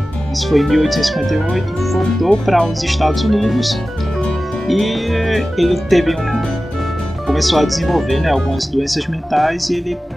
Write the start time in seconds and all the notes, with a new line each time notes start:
Already playing: A4
0.12 D2 D3 F3 B3 D4 G4
0.40 D3 F3 B3 D4 G4
0.59 A4
0.66 C2 C3 G3 B3 E4 G4 B4
0.84 B3 E4 G4 D5
0.95 C3 G3 B3 E4 G4
1.13 C5
1.21 G1 C3 G3 B3 E4 G4
1.40 B4
1.49 C3 G3 B3 E4 G4
1.66 F#4
1.76 F#1 C#3 E3 A#3 C#4 F#4
1.92 A#3 C#4 F#4
2.04 C#3 E3 A#3 C#4 F#4
2.31 A1 E3 G3 C#4 E4 A4
2.59 E3 G3 C#4 E4 A4
2.86 D2 D3 F#3 A3 C#4 F#4
3.02 A3 C#4 F#4 A4
3.14 D3 F#3 A3 C#4 F#4
3.30 C#5
3.41 A1 D3 F#3 A3 C#4 F#4 C#5
3.59 D5
3.70 D3 F#3 A3 C#4 F#4 C#5
3.88 B4
3.96 D2 D3 F#3 A3 D4 F#4 A4 B4
4.11 A3 D4 F#4 B4
4.15 F#4
4.23 D3 F#3 A3 D4 F#4 B4
4.52 B2 D3 F#3 A3 D4 F#4 B4
4.79 D3 F#3 A3 D4 F#4 B4
5.07 E2 E3 B3 D4 E4 G4
5.23 B3 D4 G4
5.35 E3 B3 D4 G4 A4
5.52 B4
5.62 C#2 E3 B3 D4 G4 B4
5.73 B4
5.78 C#5
5.89 B1 E3 B3 D4 G4 C#5
6.06 B4
6.17 A1 E3 G3 C#4 E4 A4
6.32 C#4 E4 A4
6.44 E3 G3 C#4 E4 A4 B4
6.71 E1 E3 G3 C#4 E4 A4
6.99 E3 G3 C#4 E4 A4
7.26 D2 D3 F#3 A3 C#4 F#4
7.43 A3 C#4 F#4 A4
7.54 B1 D3 F#3 A3 C#4 F#4
7.71 C#5
7.81 C#2 D3 F#3 A3 C#4 F#4 C#5
7.99 D5
8.09 D2 D3 F#3 A3 C#4 F#4 C#5
8.26 B4
8.35 E2 E3 B3 D4 G#4
8.51 B3 D4 E4 G#4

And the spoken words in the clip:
isso foi em 1858, voltou para os Estados Unidos e ele teve um começou a desenvolver, né, algumas doenças mentais e ele